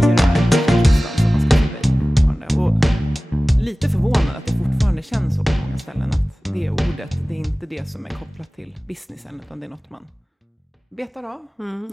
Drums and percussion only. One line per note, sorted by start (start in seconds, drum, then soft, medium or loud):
0.02 cabasa soft
0.19 kick loud
0.19 snare medium
0.19 clap loud
0.19 closed hi-hat medium
0.19 cabasa soft
0.35 snare medium
0.35 cabasa soft
0.52 snare medium
0.52 closed hi-hat medium
0.52 cabasa medium
0.68 snare medium
0.68 cabasa soft
0.85 kick loud
0.85 closed hi-hat medium
0.85 crash medium
1.18 closed hi-hat medium
1.51 kick loud
1.51 snare loud
1.51 closed hi-hat medium
1.84 closed hi-hat medium
2.17 kick loud
2.17 closed hi-hat medium
2.50 closed hi-hat medium
2.83 kick loud
2.83 snare loud
2.83 closed hi-hat medium
3.16 closed hi-hat medium
3.49 kick loud
3.49 closed hi-hat medium
3.82 closed hi-hat medium
4.15 kick loud
4.15 snare loud
4.15 closed hi-hat medium
4.47 closed hi-hat medium
4.80 kick loud
4.80 closed hi-hat medium
5.14 closed hi-hat medium
5.46 kick loud
5.46 snare loud
5.46 closed hi-hat medium
5.79 closed hi-hat medium
6.12 kick loud
6.12 closed hi-hat medium
6.45 closed hi-hat medium
6.78 kick loud
6.78 snare loud
6.78 closed hi-hat medium
7.11 closed hi-hat medium
7.44 kick loud
7.44 closed hi-hat medium
7.77 closed hi-hat medium
8.10 kick loud
8.10 snare loud
8.10 closed hi-hat medium
8.43 closed hi-hat medium
8.76 kick loud
8.76 closed hi-hat medium
9.09 closed hi-hat medium
9.26 snare soft
9.42 kick loud
9.42 snare loud
9.42 closed hi-hat medium
9.75 closed hi-hat medium
10.08 kick loud
10.08 closed hi-hat medium
10.41 closed hi-hat medium
10.74 kick loud
10.74 snare loud
10.74 closed hi-hat medium
11.07 closed hi-hat medium